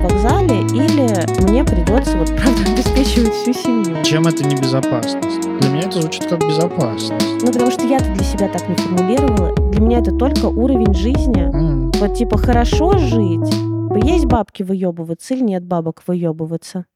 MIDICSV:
0, 0, Header, 1, 5, 480
1, 0, Start_track
1, 0, Tempo, 394737
1, 114, Time_signature, 4, 2, 24, 8
1, 17476, End_track
2, 0, Start_track
2, 0, Title_t, "Nylon-string guitar"
2, 0, Program_c, 0, 24
2, 113, Note_on_c, 0, 68, 99
2, 459, Note_off_c, 0, 68, 0
2, 475, Note_on_c, 0, 66, 80
2, 563, Note_off_c, 0, 66, 0
2, 595, Note_on_c, 0, 64, 81
2, 940, Note_off_c, 0, 64, 0
2, 962, Note_on_c, 0, 63, 74
2, 1047, Note_off_c, 0, 63, 0
2, 1075, Note_on_c, 0, 64, 86
2, 1526, Note_off_c, 0, 64, 0
2, 1554, Note_on_c, 0, 66, 84
2, 1735, Note_off_c, 0, 66, 0
2, 1792, Note_on_c, 0, 64, 85
2, 1975, Note_off_c, 0, 64, 0
2, 2029, Note_on_c, 0, 63, 105
2, 2212, Note_off_c, 0, 63, 0
2, 2274, Note_on_c, 0, 61, 84
2, 2455, Note_off_c, 0, 61, 0
2, 2514, Note_on_c, 0, 63, 82
2, 2965, Note_off_c, 0, 63, 0
2, 2999, Note_on_c, 0, 64, 92
2, 3179, Note_off_c, 0, 64, 0
2, 3228, Note_on_c, 0, 66, 81
2, 3412, Note_off_c, 0, 66, 0
2, 3476, Note_on_c, 0, 68, 86
2, 3926, Note_off_c, 0, 68, 0
2, 3955, Note_on_c, 0, 68, 97
2, 4300, Note_off_c, 0, 68, 0
2, 4319, Note_on_c, 0, 66, 76
2, 4405, Note_off_c, 0, 66, 0
2, 4436, Note_on_c, 0, 64, 82
2, 4780, Note_off_c, 0, 64, 0
2, 4806, Note_on_c, 0, 63, 80
2, 4889, Note_off_c, 0, 63, 0
2, 4909, Note_on_c, 0, 64, 77
2, 5363, Note_off_c, 0, 64, 0
2, 5393, Note_on_c, 0, 66, 79
2, 5575, Note_off_c, 0, 66, 0
2, 5626, Note_on_c, 0, 64, 80
2, 5811, Note_off_c, 0, 64, 0
2, 5875, Note_on_c, 0, 63, 106
2, 6056, Note_off_c, 0, 63, 0
2, 6109, Note_on_c, 0, 61, 78
2, 6293, Note_off_c, 0, 61, 0
2, 6351, Note_on_c, 0, 64, 90
2, 6804, Note_off_c, 0, 64, 0
2, 6831, Note_on_c, 0, 66, 84
2, 7509, Note_off_c, 0, 66, 0
2, 7550, Note_on_c, 0, 63, 85
2, 7733, Note_off_c, 0, 63, 0
2, 7792, Note_on_c, 0, 68, 94
2, 8138, Note_off_c, 0, 68, 0
2, 8154, Note_on_c, 0, 66, 77
2, 8242, Note_off_c, 0, 66, 0
2, 8273, Note_on_c, 0, 64, 82
2, 8619, Note_off_c, 0, 64, 0
2, 8641, Note_on_c, 0, 63, 70
2, 8727, Note_off_c, 0, 63, 0
2, 8753, Note_on_c, 0, 64, 81
2, 9205, Note_off_c, 0, 64, 0
2, 9233, Note_on_c, 0, 66, 78
2, 9415, Note_off_c, 0, 66, 0
2, 9470, Note_on_c, 0, 64, 78
2, 9653, Note_off_c, 0, 64, 0
2, 9708, Note_on_c, 0, 63, 96
2, 9892, Note_off_c, 0, 63, 0
2, 9954, Note_on_c, 0, 61, 80
2, 10136, Note_off_c, 0, 61, 0
2, 10193, Note_on_c, 0, 63, 76
2, 10645, Note_off_c, 0, 63, 0
2, 10680, Note_on_c, 0, 64, 84
2, 10859, Note_off_c, 0, 64, 0
2, 10911, Note_on_c, 0, 66, 79
2, 11094, Note_off_c, 0, 66, 0
2, 11159, Note_on_c, 0, 68, 81
2, 11608, Note_off_c, 0, 68, 0
2, 11636, Note_on_c, 0, 68, 104
2, 11981, Note_off_c, 0, 68, 0
2, 11999, Note_on_c, 0, 66, 80
2, 12085, Note_off_c, 0, 66, 0
2, 12117, Note_on_c, 0, 64, 91
2, 12461, Note_off_c, 0, 64, 0
2, 12487, Note_on_c, 0, 63, 80
2, 12570, Note_off_c, 0, 63, 0
2, 12590, Note_on_c, 0, 64, 83
2, 13043, Note_off_c, 0, 64, 0
2, 13071, Note_on_c, 0, 66, 83
2, 13254, Note_off_c, 0, 66, 0
2, 13309, Note_on_c, 0, 64, 85
2, 13492, Note_off_c, 0, 64, 0
2, 13553, Note_on_c, 0, 63, 110
2, 13735, Note_off_c, 0, 63, 0
2, 13788, Note_on_c, 0, 61, 81
2, 13972, Note_off_c, 0, 61, 0
2, 14033, Note_on_c, 0, 64, 87
2, 14485, Note_off_c, 0, 64, 0
2, 14511, Note_on_c, 0, 66, 85
2, 15189, Note_off_c, 0, 66, 0
2, 15232, Note_on_c, 0, 63, 89
2, 15414, Note_off_c, 0, 63, 0
2, 15473, Note_on_c, 0, 68, 99
2, 15819, Note_off_c, 0, 68, 0
2, 15833, Note_on_c, 0, 66, 78
2, 15921, Note_off_c, 0, 66, 0
2, 15951, Note_on_c, 0, 64, 83
2, 16298, Note_off_c, 0, 64, 0
2, 16319, Note_on_c, 0, 63, 75
2, 16405, Note_off_c, 0, 63, 0
2, 16434, Note_on_c, 0, 64, 83
2, 16885, Note_off_c, 0, 64, 0
2, 16909, Note_on_c, 0, 66, 83
2, 17093, Note_off_c, 0, 66, 0
2, 17150, Note_on_c, 0, 64, 82
2, 17333, Note_off_c, 0, 64, 0
2, 17387, Note_on_c, 0, 63, 100
2, 17476, Note_off_c, 0, 63, 0
2, 17476, End_track
3, 0, Start_track
3, 0, Title_t, "String section"
3, 0, Program_c, 1, 48
3, 0, Note_on_c, 1, 61, 76
3, 118, Note_on_c, 1, 57, 84
3, 119, Note_on_c, 1, 59, 76
3, 1996, Note_off_c, 1, 61, 0
3, 2017, Note_off_c, 1, 57, 0
3, 2033, Note_on_c, 1, 63, 89
3, 2034, Note_on_c, 1, 56, 84
3, 3918, Note_off_c, 1, 59, 0
3, 3934, Note_off_c, 1, 63, 0
3, 3935, Note_off_c, 1, 56, 0
3, 3953, Note_on_c, 1, 64, 85
3, 3954, Note_on_c, 1, 49, 78
3, 3954, Note_on_c, 1, 56, 71
3, 3954, Note_on_c, 1, 59, 74
3, 5855, Note_off_c, 1, 49, 0
3, 5855, Note_off_c, 1, 59, 0
3, 5855, Note_off_c, 1, 64, 0
3, 5876, Note_on_c, 1, 42, 79
3, 5877, Note_on_c, 1, 54, 73
3, 5877, Note_on_c, 1, 58, 87
3, 7756, Note_off_c, 1, 56, 0
3, 7776, Note_off_c, 1, 42, 0
3, 7776, Note_off_c, 1, 58, 0
3, 7777, Note_off_c, 1, 54, 0
3, 7792, Note_on_c, 1, 45, 83
3, 7792, Note_on_c, 1, 59, 74
3, 7793, Note_on_c, 1, 57, 73
3, 7793, Note_on_c, 1, 61, 89
3, 9694, Note_off_c, 1, 45, 0
3, 9694, Note_off_c, 1, 57, 0
3, 9695, Note_off_c, 1, 61, 0
3, 9714, Note_on_c, 1, 44, 77
3, 9714, Note_on_c, 1, 63, 89
3, 9715, Note_on_c, 1, 56, 74
3, 11595, Note_off_c, 1, 59, 0
3, 11615, Note_off_c, 1, 44, 0
3, 11615, Note_off_c, 1, 63, 0
3, 11616, Note_off_c, 1, 56, 0
3, 17476, End_track
4, 0, Start_track
4, 0, Title_t, "808-style bass"
4, 0, Program_c, 2, 38
4, 115, Note_on_c, 2, 33, 119
4, 345, Note_off_c, 2, 33, 0
4, 355, Note_on_c, 2, 45, 106
4, 1633, Note_off_c, 2, 45, 0
4, 1682, Note_on_c, 2, 33, 106
4, 2021, Note_off_c, 2, 33, 0
4, 2034, Note_on_c, 2, 32, 114
4, 2265, Note_off_c, 2, 32, 0
4, 2275, Note_on_c, 2, 32, 106
4, 3427, Note_off_c, 2, 32, 0
4, 3475, Note_on_c, 2, 32, 105
4, 3714, Note_on_c, 2, 35, 108
4, 3732, Note_off_c, 2, 32, 0
4, 3942, Note_off_c, 2, 35, 0
4, 11634, Note_on_c, 2, 37, 112
4, 11865, Note_off_c, 2, 37, 0
4, 11875, Note_on_c, 2, 37, 105
4, 13153, Note_off_c, 2, 37, 0
4, 13202, Note_on_c, 2, 37, 103
4, 13541, Note_off_c, 2, 37, 0
4, 13554, Note_on_c, 2, 30, 110
4, 13785, Note_off_c, 2, 30, 0
4, 13795, Note_on_c, 2, 30, 104
4, 14947, Note_off_c, 2, 30, 0
4, 14995, Note_on_c, 2, 28, 104
4, 15117, Note_off_c, 2, 28, 0
4, 15122, Note_on_c, 2, 30, 104
4, 15230, Note_off_c, 2, 30, 0
4, 15235, Note_on_c, 2, 30, 104
4, 15465, Note_off_c, 2, 30, 0
4, 15474, Note_on_c, 2, 33, 117
4, 15705, Note_off_c, 2, 33, 0
4, 15715, Note_on_c, 2, 45, 106
4, 16993, Note_off_c, 2, 45, 0
4, 17042, Note_on_c, 2, 33, 102
4, 17381, Note_off_c, 2, 33, 0
4, 17394, Note_on_c, 2, 32, 112
4, 17476, Note_off_c, 2, 32, 0
4, 17476, End_track
5, 0, Start_track
5, 0, Title_t, "Drums"
5, 115, Note_on_c, 9, 36, 116
5, 115, Note_on_c, 9, 42, 90
5, 236, Note_off_c, 9, 36, 0
5, 237, Note_off_c, 9, 42, 0
5, 355, Note_on_c, 9, 36, 88
5, 355, Note_on_c, 9, 42, 86
5, 476, Note_off_c, 9, 42, 0
5, 477, Note_off_c, 9, 36, 0
5, 595, Note_on_c, 9, 42, 68
5, 717, Note_off_c, 9, 42, 0
5, 834, Note_on_c, 9, 42, 77
5, 956, Note_off_c, 9, 42, 0
5, 1075, Note_on_c, 9, 38, 119
5, 1075, Note_on_c, 9, 42, 71
5, 1196, Note_off_c, 9, 38, 0
5, 1197, Note_off_c, 9, 42, 0
5, 1315, Note_on_c, 9, 42, 88
5, 1395, Note_off_c, 9, 42, 0
5, 1395, Note_on_c, 9, 42, 78
5, 1475, Note_off_c, 9, 42, 0
5, 1475, Note_on_c, 9, 42, 71
5, 1556, Note_off_c, 9, 42, 0
5, 1556, Note_on_c, 9, 42, 67
5, 1635, Note_off_c, 9, 42, 0
5, 1635, Note_on_c, 9, 42, 58
5, 1682, Note_on_c, 9, 36, 101
5, 1715, Note_off_c, 9, 42, 0
5, 1715, Note_on_c, 9, 42, 52
5, 1796, Note_off_c, 9, 42, 0
5, 1796, Note_on_c, 9, 42, 69
5, 1804, Note_off_c, 9, 36, 0
5, 1917, Note_off_c, 9, 42, 0
5, 2035, Note_on_c, 9, 36, 114
5, 2035, Note_on_c, 9, 42, 89
5, 2157, Note_off_c, 9, 36, 0
5, 2157, Note_off_c, 9, 42, 0
5, 2275, Note_on_c, 9, 36, 91
5, 2275, Note_on_c, 9, 37, 70
5, 2275, Note_on_c, 9, 42, 83
5, 2396, Note_off_c, 9, 37, 0
5, 2397, Note_off_c, 9, 36, 0
5, 2397, Note_off_c, 9, 42, 0
5, 2403, Note_on_c, 9, 37, 98
5, 2516, Note_on_c, 9, 42, 67
5, 2524, Note_off_c, 9, 37, 0
5, 2637, Note_off_c, 9, 42, 0
5, 2755, Note_on_c, 9, 42, 74
5, 2877, Note_off_c, 9, 42, 0
5, 2995, Note_on_c, 9, 38, 64
5, 2995, Note_on_c, 9, 42, 71
5, 3117, Note_off_c, 9, 38, 0
5, 3117, Note_off_c, 9, 42, 0
5, 3123, Note_on_c, 9, 38, 64
5, 3235, Note_off_c, 9, 38, 0
5, 3235, Note_on_c, 9, 38, 77
5, 3235, Note_on_c, 9, 42, 82
5, 3357, Note_off_c, 9, 38, 0
5, 3357, Note_off_c, 9, 42, 0
5, 3363, Note_on_c, 9, 38, 70
5, 3475, Note_on_c, 9, 36, 105
5, 3476, Note_off_c, 9, 38, 0
5, 3476, Note_on_c, 9, 38, 96
5, 3476, Note_on_c, 9, 42, 92
5, 3597, Note_off_c, 9, 36, 0
5, 3597, Note_off_c, 9, 38, 0
5, 3597, Note_off_c, 9, 42, 0
5, 3603, Note_on_c, 9, 38, 89
5, 3716, Note_off_c, 9, 38, 0
5, 3716, Note_on_c, 9, 38, 110
5, 3716, Note_on_c, 9, 46, 68
5, 3838, Note_off_c, 9, 38, 0
5, 3838, Note_off_c, 9, 46, 0
5, 3843, Note_on_c, 9, 38, 100
5, 3955, Note_on_c, 9, 42, 85
5, 3964, Note_off_c, 9, 38, 0
5, 4077, Note_off_c, 9, 42, 0
5, 4195, Note_on_c, 9, 42, 79
5, 4317, Note_off_c, 9, 42, 0
5, 4434, Note_on_c, 9, 42, 63
5, 4556, Note_off_c, 9, 42, 0
5, 4674, Note_on_c, 9, 42, 73
5, 4796, Note_off_c, 9, 42, 0
5, 4915, Note_on_c, 9, 42, 66
5, 5036, Note_off_c, 9, 42, 0
5, 5154, Note_on_c, 9, 42, 79
5, 5234, Note_off_c, 9, 42, 0
5, 5234, Note_on_c, 9, 42, 74
5, 5314, Note_off_c, 9, 42, 0
5, 5314, Note_on_c, 9, 42, 65
5, 5394, Note_off_c, 9, 42, 0
5, 5394, Note_on_c, 9, 42, 63
5, 5473, Note_off_c, 9, 42, 0
5, 5473, Note_on_c, 9, 42, 55
5, 5554, Note_off_c, 9, 42, 0
5, 5554, Note_on_c, 9, 42, 50
5, 5634, Note_off_c, 9, 42, 0
5, 5634, Note_on_c, 9, 42, 64
5, 5755, Note_off_c, 9, 42, 0
5, 5875, Note_on_c, 9, 42, 86
5, 5996, Note_off_c, 9, 42, 0
5, 6115, Note_on_c, 9, 42, 78
5, 6237, Note_off_c, 9, 42, 0
5, 6355, Note_on_c, 9, 42, 63
5, 6477, Note_off_c, 9, 42, 0
5, 6595, Note_on_c, 9, 42, 73
5, 6717, Note_off_c, 9, 42, 0
5, 6835, Note_on_c, 9, 38, 116
5, 6835, Note_on_c, 9, 42, 66
5, 6956, Note_off_c, 9, 38, 0
5, 6957, Note_off_c, 9, 42, 0
5, 7075, Note_on_c, 9, 42, 77
5, 7197, Note_off_c, 9, 42, 0
5, 7315, Note_on_c, 9, 42, 87
5, 7436, Note_off_c, 9, 42, 0
5, 7555, Note_on_c, 9, 42, 63
5, 7677, Note_off_c, 9, 42, 0
5, 7795, Note_on_c, 9, 42, 83
5, 7916, Note_off_c, 9, 42, 0
5, 8035, Note_on_c, 9, 42, 81
5, 8157, Note_off_c, 9, 42, 0
5, 8275, Note_on_c, 9, 42, 61
5, 8397, Note_off_c, 9, 42, 0
5, 8515, Note_on_c, 9, 42, 71
5, 8636, Note_off_c, 9, 42, 0
5, 8755, Note_on_c, 9, 38, 115
5, 8755, Note_on_c, 9, 42, 68
5, 8876, Note_off_c, 9, 38, 0
5, 8877, Note_off_c, 9, 42, 0
5, 8995, Note_on_c, 9, 42, 80
5, 9075, Note_off_c, 9, 42, 0
5, 9075, Note_on_c, 9, 42, 75
5, 9155, Note_off_c, 9, 42, 0
5, 9155, Note_on_c, 9, 42, 67
5, 9235, Note_off_c, 9, 42, 0
5, 9235, Note_on_c, 9, 42, 63
5, 9316, Note_off_c, 9, 42, 0
5, 9316, Note_on_c, 9, 42, 57
5, 9396, Note_off_c, 9, 42, 0
5, 9396, Note_on_c, 9, 42, 48
5, 9476, Note_off_c, 9, 42, 0
5, 9476, Note_on_c, 9, 42, 63
5, 9598, Note_off_c, 9, 42, 0
5, 9715, Note_on_c, 9, 36, 111
5, 9715, Note_on_c, 9, 42, 83
5, 9836, Note_off_c, 9, 36, 0
5, 9837, Note_off_c, 9, 42, 0
5, 9955, Note_on_c, 9, 36, 90
5, 9956, Note_on_c, 9, 42, 78
5, 10077, Note_off_c, 9, 36, 0
5, 10077, Note_off_c, 9, 42, 0
5, 10195, Note_on_c, 9, 42, 63
5, 10317, Note_off_c, 9, 42, 0
5, 10435, Note_on_c, 9, 42, 74
5, 10557, Note_off_c, 9, 42, 0
5, 10674, Note_on_c, 9, 38, 113
5, 10675, Note_on_c, 9, 42, 67
5, 10796, Note_off_c, 9, 38, 0
5, 10796, Note_off_c, 9, 42, 0
5, 10916, Note_on_c, 9, 42, 78
5, 11037, Note_off_c, 9, 42, 0
5, 11155, Note_on_c, 9, 36, 99
5, 11155, Note_on_c, 9, 42, 90
5, 11276, Note_off_c, 9, 36, 0
5, 11277, Note_off_c, 9, 42, 0
5, 11282, Note_on_c, 9, 36, 94
5, 11394, Note_on_c, 9, 42, 66
5, 11395, Note_off_c, 9, 36, 0
5, 11395, Note_on_c, 9, 36, 105
5, 11516, Note_off_c, 9, 42, 0
5, 11517, Note_off_c, 9, 36, 0
5, 11634, Note_on_c, 9, 36, 109
5, 11756, Note_off_c, 9, 36, 0
5, 11875, Note_on_c, 9, 36, 89
5, 11996, Note_off_c, 9, 36, 0
5, 12594, Note_on_c, 9, 38, 116
5, 12715, Note_off_c, 9, 38, 0
5, 13201, Note_on_c, 9, 36, 94
5, 13323, Note_off_c, 9, 36, 0
5, 13554, Note_on_c, 9, 36, 113
5, 13676, Note_off_c, 9, 36, 0
5, 13795, Note_on_c, 9, 36, 88
5, 13916, Note_off_c, 9, 36, 0
5, 14514, Note_on_c, 9, 38, 121
5, 14636, Note_off_c, 9, 38, 0
5, 14995, Note_on_c, 9, 36, 99
5, 15116, Note_off_c, 9, 36, 0
5, 15122, Note_on_c, 9, 36, 98
5, 15235, Note_off_c, 9, 36, 0
5, 15235, Note_on_c, 9, 36, 108
5, 15357, Note_off_c, 9, 36, 0
5, 15475, Note_on_c, 9, 36, 111
5, 15596, Note_off_c, 9, 36, 0
5, 15715, Note_on_c, 9, 36, 88
5, 15837, Note_off_c, 9, 36, 0
5, 16434, Note_on_c, 9, 38, 113
5, 16556, Note_off_c, 9, 38, 0
5, 17042, Note_on_c, 9, 36, 97
5, 17163, Note_off_c, 9, 36, 0
5, 17394, Note_on_c, 9, 36, 113
5, 17476, Note_off_c, 9, 36, 0
5, 17476, End_track
0, 0, End_of_file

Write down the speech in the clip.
вокзале, или мне придется, вот правда, обеспечивать всю семью. Чем это не безопасность? Для меня это звучит как безопасность. Ну, потому что я-то для себя так не формулировала. Для меня это только уровень жизни. Mm. Вот типа хорошо жить, есть бабки выебываться или нет бабок выебываться?